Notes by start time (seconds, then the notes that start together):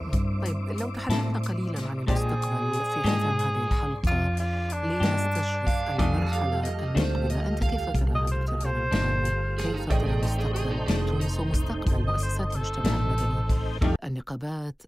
Already playing: C4 E4 A4 A#4 D5 E5
0.13 G2, kick, closed hi-hat
0.45 closed hi-hat
0.78 closed hi-hat
1.09 A2 C3 A#3 E4 A4, snare, closed hi-hat
1.43 closed hi-hat
1.76 snare, closed hi-hat
2.07 A#2 G#3 D4 G4 G#4 C5 D5 G5, kick, closed hi-hat
2.11 G#4
2.42 closed hi-hat
2.73 closed hi-hat
3.04 G#2 A#2 G#3 D4 G4, snare, closed hi-hat
3.39 closed hi-hat
3.71 kick, closed hi-hat
4.03 F2 F4, kick, closed hi-hat
4.37 F4, closed hi-hat
4.70 D4, closed hi-hat
5.00 G2 A#2 G#3 D4 G4, snare, closed hi-hat
5.35 closed hi-hat
5.67 F5, kick, closed hi-hat
5.98 F2 D#3 G3 A3 D4 F4 A4 F5 G#5 D6 D#6, kick, closed hi-hat
6.32 F5, closed hi-hat
6.63 D#5, closed hi-hat
6.95 D2 F2 D#3 A3 D4 C5, snare, closed hi-hat
7.30 D#5, closed hi-hat
7.62 F5, kick, closed hi-hat
7.94 C2, kick, closed hi-hat
8.15 D#5
8.27 closed hi-hat
8.31 C5
8.48 D#5
8.60 closed hi-hat
8.65 C5
8.91 G1 F2 D#3 A3 D4, snare, closed hi-hat
9.25 closed hi-hat
9.58 G#4, snare, closed hi-hat
9.74 D#4
9.88 A1 A3 C4 D#4 G#4 D5 D#5 G5, kick, closed hi-hat
10.06 G#4
10.22 D#4, closed hi-hat
10.39 G#4
10.54 G#4, closed hi-hat
10.71 D#4
10.86 F1 D#3 A3 D4 G#4, snare, closed hi-hat
10.90 F2
11.20 D#4, closed hi-hat
11.54 kick, closed hi-hat
11.86 G1, kick, closed hi-hat
12.07 D#5
12.20 C5, closed hi-hat
12.39 D#5
12.52 A4, closed hi-hat
12.84 A1 F2 D#3 A3 D4, snare, closed hi-hat
13.18 closed hi-hat
13.49 kick, closed hi-hat
13.81 F2 D3 D#3 G3 A3 D4 F4 A4 D5 D#5 G5, kick, ride